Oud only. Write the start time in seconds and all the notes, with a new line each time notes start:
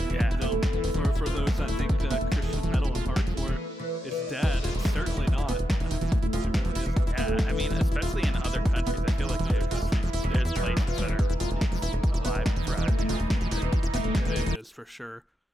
0.10 E3
0.41 A3
0.73 B3
1.05 E4
1.26 C4
1.47 B3
1.79 B3
2.11 E4
2.42 G#4
2.74 B3
2.95 G#3
3.16 G#3
3.48 E3
3.79 E3
4.11 E3
4.43 B3
4.64 G#3
4.85 G#3
5.17 G#3
5.49 B3
5.80 D#4
6.12 A3
6.33 F3
6.54 E3
6.86 E3
7.18 A3
7.49 B3
7.81 B3
8.02 G#3
8.23 G#3
8.55 G#3
8.87 B3
9.18 D#4
9.50 B3
9.71 G#3
9.92 G#3
10.24 E3
10.56 E3
10.87 E3
11.19 B3
11.40 G#3
11.61 G#3
11.93 G#3
12.25 B3
12.56 D#4
12.88 A3
13.09 F3
13.30 E3
13.62 E3
13.94 A3
14.25 B3